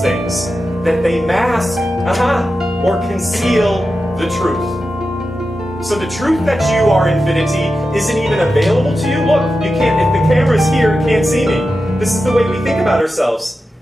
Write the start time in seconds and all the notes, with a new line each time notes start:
Already playing: D4
0.05 A#1 D5
0.26 F2
0.46 A#3
0.67 C4
0.86 F4 A#4
1.09 C4
1.31 A#3
1.55 F2
1.76 A#3 G5
1.98 F2
2.19 A#3
2.39 C4
2.60 F4 F5
2.80 C4
3.01 A#3
3.22 F2
3.42 A#1 D5
3.63 F2
3.82 A3
4.02 C4
4.21 F4 C5
4.41 A4
4.61 F4
4.81 C4
5.01 F4
5.20 C4
5.40 F4
5.59 A4
5.80 F4
5.99 C4
6.19 A3
6.38 F2
6.59 D2 E5
6.79 A2
7.00 A3
7.19 C4
7.39 F4 D5
7.61 A4
7.83 C5
8.05 A4
8.26 C#2 A#5
8.45 G#2
8.64 E3
8.84 B3
9.04 D#4 G#5
9.22 E4
9.41 B4
9.61 D#5
9.80 C2 A5
9.99 G2
10.18 D#3
10.39 A#3
10.58 D4 G5
10.82 D#4
11.04 A#4
11.25 D5
11.46 B1 E6
11.68 F#2
11.88 F#3
12.07 A3
12.27 D4 D6
12.47 F#4
12.66 A4 E5
12.86 D5